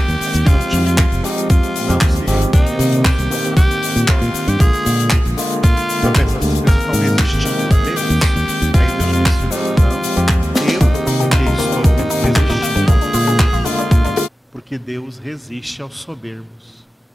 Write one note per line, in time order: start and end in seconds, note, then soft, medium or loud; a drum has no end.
0.00 0.43 D#3 medium
0.00 0.44 G#3 medium
0.00 0.43 A#3 medium
0.00 0.44 C4 medium
0.00 0.48 G4 loud
0.08 0.16 D#2 loud
0.08 closed hi-hat soft
0.08 shaker soft
0.21 muted fingered electric bass stroke soft
0.21 open hi-hat loud
0.21 shaker medium
0.34 0.42 D#2 medium
0.34 closed hi-hat medium
0.34 shaker medium
0.46 0.55 F1 medium
0.46 1.21 F3 medium
0.46 1.21 G#3 medium
0.46 1.21 C4 medium
0.46 0.85 F4 loud
0.46 1.22 G4 medium
0.46 kick loud
0.46 closed hi-hat medium
0.46 shaker medium
0.61 closed hi-hat soft
0.61 shaker soft
0.72 1.04 F2 medium
0.72 open hi-hat loud
0.72 shaker medium
0.86 1.25 F4 medium
0.86 closed hi-hat medium
0.86 shaker medium
0.98 kick loud
0.98 clap loud
0.98 closed hi-hat medium
0.98 shaker medium
1.12 1.19 F1 medium
1.12 closed hi-hat soft
1.12 shaker soft
1.23 1.86 F3 medium
1.23 1.86 G#3 medium
1.23 1.87 C4 medium
1.23 1.49 D#4 medium
1.23 1.87 G4 medium
1.23 open hi-hat loud
1.23 shaker medium
1.38 closed hi-hat medium
1.38 shaker medium
1.50 1.58 F2 medium
1.50 2.24 F4 medium
1.50 kick loud
1.50 closed hi-hat medium
1.50 shaker medium
1.63 closed hi-hat soft
1.63 shaker soft
1.76 open hi-hat loud
1.76 shaker medium
1.89 1.97 F2 loud
1.89 2.24 F3 medium
1.89 2.24 G#3 medium
1.89 2.25 C4 medium
1.89 2.25 G4 medium
1.89 closed hi-hat medium
1.89 shaker medium
2.01 2.18 D#2 medium
2.01 kick loud
2.01 clap loud
2.01 closed hi-hat medium
2.01 shaker medium
2.16 closed hi-hat soft
2.16 shaker soft
2.27 2.44 G#1 loud
2.27 2.50 F3 medium
2.27 2.50 G#3 medium
2.27 2.50 C4 medium
2.27 2.51 G4 loud
2.27 open hi-hat loud
2.27 shaker medium
2.42 closed hi-hat medium
2.42 shaker soft
2.53 2.62 C2 loud
2.53 3.28 A#3 medium
2.53 3.28 C4 medium
2.53 3.06 D#4 loud
2.53 3.28 G4 medium
2.53 kick loud
2.53 closed hi-hat medium
2.53 shaker medium
2.66 closed hi-hat soft
2.66 shaker soft
2.79 3.10 C3 medium
2.79 open hi-hat loud
2.79 shaker medium
2.92 closed hi-hat medium
2.92 shaker soft
3.05 3.56 G4 loud
3.05 kick loud
3.05 clap loud
3.05 closed hi-hat medium
3.05 shaker medium
3.18 3.26 C2 medium
3.18 closed hi-hat soft
3.18 shaker soft
3.30 4.57 D#3 medium
3.30 4.57 A#3 medium
3.30 4.57 C4 medium
3.30 4.58 G4 medium
3.30 open hi-hat loud
3.30 shaker medium
3.45 closed hi-hat medium
3.45 shaker soft
3.57 3.65 C2 medium
3.57 4.10 G4 loud
3.57 kick loud
3.57 closed hi-hat medium
3.57 shaker medium
3.71 closed hi-hat soft
3.71 shaker soft
3.83 open hi-hat loud
3.83 shaker medium
3.96 4.04 A#2 medium
3.96 closed hi-hat medium
3.96 shaker medium
4.08 4.50 F4 loud
4.08 kick loud
4.08 clap loud
4.08 closed hi-hat medium
4.08 shaker medium
4.21 4.29 A#2 loud
4.21 closed hi-hat soft
4.21 shaker soft
4.34 muted fingered electric bass stroke soft
4.34 open hi-hat loud
4.34 shaker medium
4.47 4.55 G2 loud
4.47 4.60 G4 loud
4.47 closed hi-hat medium
4.47 shaker medium
4.59 4.69 A#1 medium
4.59 5.34 D3 medium
4.59 5.35 G#3 medium
4.59 5.35 A#3 medium
4.59 5.35 F4 medium
4.59 5.34 G#4 loud
4.59 kick loud
4.59 closed hi-hat medium
4.59 shaker medium
4.73 closed hi-hat soft
4.73 shaker soft
4.86 5.17 A#2 medium
4.86 open hi-hat loud
4.86 shaker medium
5.00 closed hi-hat medium
5.00 shaker soft
5.10 kick loud
5.10 clap loud
5.10 closed hi-hat medium
5.10 shaker medium
5.25 5.33 A#1 medium
5.25 closed hi-hat soft
5.25 shaker soft
5.37 6.00 D3 medium
5.37 6.00 G#3 medium
5.37 6.00 A#3 medium
5.37 6.01 F4 loud
5.37 open hi-hat loud
5.37 shaker medium
5.51 closed hi-hat medium
5.51 shaker medium
5.63 5.72 A#2 loud
5.63 6.37 F4 loud
5.63 kick loud
5.63 closed hi-hat medium
5.63 shaker medium
5.77 closed hi-hat medium
5.77 shaker soft
5.90 open hi-hat loud
5.90 shaker medium
6.02 6.11 A#2 loud
6.02 6.64 D3 medium
6.02 6.64 G#3 medium
6.02 6.64 A#3 medium
6.02 6.65 G4 loud
6.02 closed hi-hat medium
6.02 shaker medium
6.15 6.32 G#1 medium
6.15 kick loud
6.15 clap loud
6.15 closed hi-hat medium
6.15 shaker medium
6.28 closed hi-hat soft
6.28 shaker soft
6.41 6.58 D2 loud
6.41 open hi-hat medium
6.41 shaker medium
6.55 closed hi-hat medium
6.55 shaker soft
6.66 6.75 G#1 loud
6.66 7.41 D#3 medium
6.66 7.42 A#3 medium
6.66 7.42 C4 medium
6.66 7.42 G#4 medium
6.66 7.21 A#4 loud
6.66 kick loud
6.66 closed hi-hat medium
6.66 shaker medium
6.80 closed hi-hat soft
6.80 shaker soft
6.93 7.24 G#2 medium
6.93 open hi-hat loud
6.93 shaker medium
7.07 closed hi-hat medium
7.07 shaker soft
7.19 7.72 G4 loud
7.19 kick loud
7.19 clap loud
7.19 closed hi-hat medium
7.19 shaker medium
7.33 7.40 G#1 medium
7.33 closed hi-hat soft
7.33 shaker soft
7.44 8.70 D#3 medium
7.44 8.71 G#3 medium
7.44 8.71 A#3 medium
7.44 8.71 C4 medium
7.44 open hi-hat loud
7.44 shaker medium
7.59 closed hi-hat medium
7.59 shaker soft
7.71 7.79 G#1 medium
7.71 7.98 G#4 loud
7.71 kick loud
7.71 closed hi-hat medium
7.71 shaker medium
7.84 closed hi-hat soft
7.84 shaker soft
7.96 8.73 G4 loud
7.96 open hi-hat loud
7.96 shaker medium
8.10 8.18 D#2 medium
8.10 closed hi-hat medium
8.10 shaker medium
8.22 kick loud
8.22 clap loud
8.22 closed hi-hat medium
8.22 shaker medium
8.36 8.43 D#2 loud
8.36 closed hi-hat soft
8.36 shaker soft
8.48 muted fingered electric bass stroke soft
8.48 open hi-hat loud
8.48 shaker medium
8.62 8.69 D#2 loud
8.62 closed hi-hat medium
8.62 shaker medium
8.73 8.82 F1 medium
8.73 9.48 F3 medium
8.73 9.49 G#3 medium
8.73 9.49 C4 medium
8.73 9.10 F4 loud
8.73 9.49 G4 medium
8.73 kick loud
8.73 closed hi-hat medium
8.73 shaker medium
8.88 closed hi-hat soft
8.88 shaker soft
9.00 9.31 F2 medium
9.00 open hi-hat loud
9.00 shaker medium
9.13 9.53 F4 medium
9.13 closed hi-hat medium
9.13 shaker soft
9.26 kick loud
9.26 clap loud
9.26 closed hi-hat medium
9.26 shaker medium
9.39 9.47 F1 medium
9.39 closed hi-hat soft
9.39 shaker soft
9.51 10.14 F3 medium
9.51 10.14 G#3 medium
9.51 10.14 C4 medium
9.51 9.78 D#4 medium
9.51 10.15 G4 loud
9.51 open hi-hat loud
9.51 shaker loud
9.65 closed hi-hat medium
9.65 shaker soft
9.77 9.86 C2 loud
9.77 10.55 F4 loud
9.77 kick loud
9.77 closed hi-hat medium
9.77 shaker medium
9.90 closed hi-hat soft
9.90 shaker soft
10.04 open hi-hat loud
10.04 shaker medium
10.16 10.42 F2 medium
10.16 10.52 F3 medium
10.16 10.52 G#3 medium
10.16 10.52 C4 medium
10.16 10.52 G4 medium
10.16 closed hi-hat medium
10.16 shaker medium
10.28 kick loud
10.28 clap loud
10.28 closed hi-hat medium
10.28 shaker medium
10.42 10.50 D#2 medium
10.42 closed hi-hat soft
10.42 shaker soft
10.54 10.78 F3 medium
10.54 10.78 G#3 medium
10.54 10.78 C4 medium
10.54 10.78 G4 loud
10.54 snare medium
10.54 open hi-hat loud
10.54 shaker medium
10.68 snare medium
10.68 closed hi-hat medium
10.68 shaker soft
10.80 10.89 C2 medium
10.80 11.55 D#3 medium
10.80 11.55 A#3 medium
10.80 10.94 A#3 loud
10.80 11.56 C4 medium
10.80 11.29 D#4 loud
10.80 11.56 G4 medium
10.80 kick loud
10.80 closed hi-hat medium
10.80 high conga medium
10.80 shaker medium
10.94 11.03 C4 medium
10.94 closed hi-hat soft
10.94 high bongo medium
10.94 shaker soft
11.07 11.38 C3 medium
11.07 11.16 D#4 medium
11.07 open hi-hat loud
11.07 shaker medium
11.20 11.32 G4 medium
11.20 closed hi-hat medium
11.20 shaker medium
11.32 11.45 D#4 medium
11.32 11.85 F4 loud
11.32 kick loud
11.32 clap loud
11.32 closed hi-hat medium
11.32 shaker medium
11.46 11.54 C2 medium
11.46 11.54 D#4 loud
11.46 closed hi-hat soft
11.46 high bongo medium
11.46 shaker soft
11.58 12.84 D#3 medium
11.58 11.71 A#3 loud
11.58 12.85 A#3 medium
11.58 12.85 C4 medium
11.58 12.85 G4 medium
11.58 open hi-hat loud
11.58 high conga medium
11.58 shaker medium
11.72 11.84 C4 medium
11.72 closed hi-hat medium
11.72 shaker medium
11.83 11.93 C2 medium
11.83 11.97 A#3 loud
11.83 12.37 D#4 loud
11.83 kick loud
11.83 closed hi-hat medium
11.83 high bongo medium
11.83 shaker medium
11.98 12.06 C4 medium
11.98 closed hi-hat soft
11.98 low conga medium
11.98 shaker soft
12.10 12.19 D#4 loud
12.10 open hi-hat loud
12.10 shaker medium
12.24 12.31 A#2 medium
12.24 12.35 G4 medium
12.24 closed hi-hat medium
12.24 high conga loud
12.24 shaker medium
12.35 12.48 D#4 medium
12.35 12.88 G4 loud
12.35 kick loud
12.35 clap loud
12.35 closed hi-hat medium
12.35 high bongo medium
12.35 low conga medium
12.35 shaker medium
12.50 12.57 A#2 loud
12.50 12.58 D#4 loud
12.50 closed hi-hat soft
12.50 low conga medium
12.50 shaker soft
12.62 12.75 A#3 loud
12.62 muted fingered electric bass stroke soft
12.62 open hi-hat loud
12.62 shaker medium
12.75 12.83 G2 loud
12.75 12.87 C4 medium
12.75 closed hi-hat medium
12.75 high bongo medium
12.75 shaker medium
12.87 12.96 A#1 loud
12.87 13.62 D3 medium
12.87 13.62 G#3 medium
12.87 13.01 A#3 loud
12.87 13.63 A#3 medium
12.87 13.63 F4 medium
12.87 13.66 G#4 loud
12.87 kick loud
12.87 closed hi-hat medium
12.87 high conga medium
12.87 shaker medium
13.01 13.10 D4 medium
13.01 closed hi-hat medium
13.01 shaker soft
13.13 13.45 A#2 medium
13.13 13.23 F4 loud
13.13 open hi-hat loud
13.13 shaker medium
13.27 13.39 G#4 medium
13.27 closed hi-hat medium
13.27 high bongo medium
13.27 shaker medium
13.39 13.52 F4 medium
13.39 kick loud
13.39 clap loud
13.39 closed hi-hat medium
13.39 shaker medium
13.53 13.61 A#1 medium
13.53 13.61 F4 loud
13.53 closed hi-hat soft
13.53 shaker soft
13.64 14.27 D3 medium
13.64 14.28 G#3 medium
13.64 13.78 A#3 loud
13.64 14.28 A#3 medium
13.64 14.29 F4 loud
13.64 14.28 F4 loud
13.64 open hi-hat loud
13.64 high bongo medium
13.64 high conga medium
13.64 shaker medium
13.78 13.91 D4 medium
13.78 closed hi-hat medium
13.78 shaker medium
13.91 14.00 A#2 medium
13.91 14.04 A#3 loud
13.91 kick loud
13.91 closed hi-hat medium
13.91 shaker medium
14.05 14.13 D4 medium
14.05 closed hi-hat soft
14.05 low conga medium
14.05 shaker soft
14.16 14.26 F4 loud
14.16 open hi-hat loud
14.16 high bongo medium
14.16 shaker medium